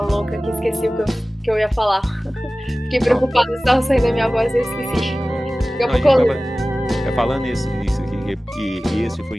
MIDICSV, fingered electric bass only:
0, 0, Header, 1, 2, 480
1, 0, Start_track
1, 0, Key_signature, 0, "minor"
1, 0, Tempo, 649351
1, 61, Time_signature, 12, 3, 24, 8
1, 6902, End_track
2, 0, Start_track
2, 0, Title_t, "Fingered electric bass"
2, 0, Program_c, 0, 33
2, 66, Note_on_c, 0, 38, 83
2, 754, Note_off_c, 0, 38, 0
2, 780, Note_on_c, 0, 33, 77
2, 1471, Note_off_c, 0, 33, 0
2, 1508, Note_on_c, 0, 33, 81
2, 1955, Note_off_c, 0, 33, 0
2, 1977, Note_on_c, 0, 38, 67
2, 2200, Note_off_c, 0, 38, 0
2, 2216, Note_on_c, 0, 38, 77
2, 2669, Note_off_c, 0, 38, 0
2, 2691, Note_on_c, 0, 38, 83
2, 2917, Note_off_c, 0, 38, 0
2, 2938, Note_on_c, 0, 33, 86
2, 3630, Note_off_c, 0, 33, 0
2, 3648, Note_on_c, 0, 40, 77
2, 4344, Note_off_c, 0, 40, 0
2, 4385, Note_on_c, 0, 40, 85
2, 4833, Note_off_c, 0, 40, 0
2, 4864, Note_on_c, 0, 33, 73
2, 5083, Note_off_c, 0, 33, 0
2, 5104, Note_on_c, 0, 33, 79
2, 5552, Note_off_c, 0, 33, 0
2, 5571, Note_on_c, 0, 33, 84
2, 5796, Note_off_c, 0, 33, 0
2, 5818, Note_on_c, 0, 33, 90
2, 6508, Note_off_c, 0, 33, 0
2, 6537, Note_on_c, 0, 40, 82
2, 6902, Note_off_c, 0, 40, 0
2, 6902, End_track
0, 0, End_of_file